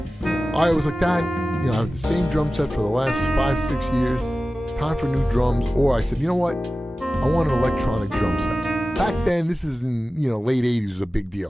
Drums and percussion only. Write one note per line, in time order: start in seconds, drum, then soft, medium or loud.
0.06 open hi-hat soft
0.23 open hi-hat soft
0.72 closed hi-hat soft
1.04 open hi-hat soft
1.37 high tom soft
1.54 mid tom medium
1.71 snare soft
2.04 kick medium
2.04 crash medium
2.53 snare soft
2.70 closed hi-hat soft
3.03 open hi-hat soft
3.19 open hi-hat soft
3.69 cross-stick soft
3.69 closed hi-hat soft
4.02 open hi-hat soft
4.18 open hi-hat soft
4.68 closed hi-hat soft
5.00 open hi-hat soft
5.17 open hi-hat soft
5.66 cross-stick medium
5.66 closed hi-hat soft
5.99 snare soft
5.99 open hi-hat soft
6.15 open hi-hat soft
6.64 closed hi-hat soft
6.98 open hi-hat soft
7.14 open hi-hat soft
7.64 cross-stick medium
7.64 closed hi-hat soft
7.97 open hi-hat soft
8.13 open hi-hat soft
8.63 closed hi-hat soft
8.96 snare medium
8.96 ride medium